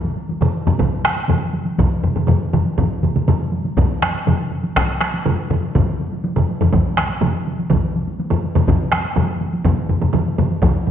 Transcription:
0.05 taiko high
0.17 taiko high
0.29 taiko high
0.41 taiko low-mid, taiko mid
0.66 taiko low-mid, taiko mid, taiko high
0.79 taiko, taiko low-mid, taiko mid, taiko high
1.04 taiko rim, taiko high
1.16 taiko high
1.29 taiko low-mid, taiko mid, taiko high
1.54 taiko high
1.66 taiko high
1.78 taiko, taiko low-mid, taiko mid, taiko high
2.03 taiko low-mid, taiko mid, taiko high
2.16 taiko low-mid, taiko mid, taiko high
2.28 taiko low-mid, taiko mid, taiko high
2.53 taiko low-mid, taiko mid, taiko high
2.66 taiko high
2.78 taiko, taiko low-mid, taiko mid, taiko high
3.03 taiko low-mid, taiko mid, taiko high
3.16 taiko low-mid, taiko mid, taiko high
3.28 taiko low-mid, taiko mid, taiko high
3.52 taiko high
3.65 taiko high
3.77 taiko, taiko low-mid, taiko mid, taiko high
4.02 taiko rim, taiko high
4.15 taiko high
4.27 taiko low-mid, taiko mid, taiko high
4.52 taiko high
4.64 taiko high
4.76 taiko rim, taiko, taiko high
5.01 taiko rim, taiko high
5.14 taiko high
5.26 taiko low-mid, taiko mid, taiko high
5.50 taiko low-mid, taiko mid, taiko high
5.63 taiko high
5.75 taiko, taiko low-mid, taiko mid, taiko high
6.00 taiko high
6.12 taiko high
6.24 taiko high
6.36 taiko low-mid, taiko mid
6.49 taiko high
6.61 taiko low-mid, taiko mid, taiko high
6.73 taiko, taiko low-mid, taiko mid, taiko high
6.97 taiko rim, taiko high
7.10 taiko high
7.21 taiko low-mid, taiko mid, taiko high
7.47 taiko high
7.59 taiko high
7.70 taiko, taiko low-mid, taiko mid, taiko high
7.96 taiko high
8.08 taiko high
8.20 taiko high
8.31 taiko low-mid, taiko mid
8.44 taiko high
8.55 taiko low-mid, taiko mid, taiko high
8.68 taiko, taiko low-mid, taiko mid, taiko high
8.92 taiko rim, taiko high
9.05 taiko high
9.16 taiko low-mid, taiko mid, taiko high
9.41 taiko high
9.53 taiko high
9.65 taiko, taiko low-mid, taiko mid, taiko high
9.89 taiko low-mid, taiko mid, taiko high
10.01 taiko low-mid, taiko mid, taiko high
10.14 taiko low-mid, taiko mid, taiko high
10.38 taiko low-mid, taiko mid, taiko high
10.51 taiko high
10.62 taiko, taiko low-mid, taiko mid, taiko high
10.87 taiko low-mid, taiko mid

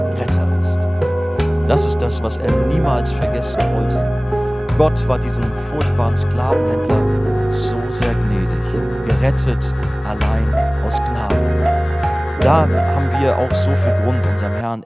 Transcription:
Already playing: F#2 C3 F#3 G#3 A#3 C4 F#4 D#5
0.28 F2, cajon bass
0.65 cajon slap
1.02 B4, cajon bass
1.38 D#2 G#4, cajon slap
1.71 G4
1.75 G#4, cajon slap
2.12 cajon slap
2.44 C3 B4
2.48 C2 F#3 G#3 A#3 C4 F#4 G#4 C5, cajon bass
2.84 F5, cajon slap
3.22 D#5, cajon bass
3.54 C4 E5
3.58 B1 F#3 A#3 F5, cajon slap
3.95 D#5, cajon slap
4.32 G#4, cajon slap
4.69 A#1, cajon bass
5.05 cajon slap
5.42 cajon bass
5.80 F#1, cajon slap
6.16 cajon slap
6.48 D#4 A#4
6.52 B4, cajon slap
6.88 G#1 C3 F#3 A#3 C4 F#4 G#4 A#4, cajon bass
7.25 A#3 F#4, cajon slap
7.63 F#4, cajon slap
8.00 A#1, cajon slap
8.37 cajon slap
8.73 C3 F#3 A#3, cajon slap
9.10 C2, cajon bass
9.46 cajon slap
9.83 cajon bass
10.20 C#2, cajon slap
10.53 E5
10.57 F5, cajon slap
10.94 G#5, cajon slap
11.30 D#2 C3 A#3 F#4 G#4 A#4 C5 D#5, cajon bass
11.62 E5 F5
11.67 cajon slap
12.03 G#5, cajon bass
12.38 F2 C3 G#3 A#3 D#5, cajon slap
12.73 E5, cajon slap
12.77 F5
13.14 G#5, cajon slap
13.50 F#2 D#5, cajon bass
13.82 D5
13.86 D#5, cajon slap
14.24 cajon bass, cajon slap

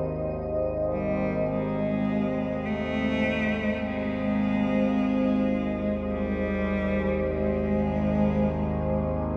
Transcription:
Already playing: G#1 D#2 G#2 D#3 D#4 G4 C5 D#5
0.92 G3
1.51 G#1 D#2 G#3
2.16 G#5
2.65 A3
3.82 G#3
6.10 G3
7.24 G#3

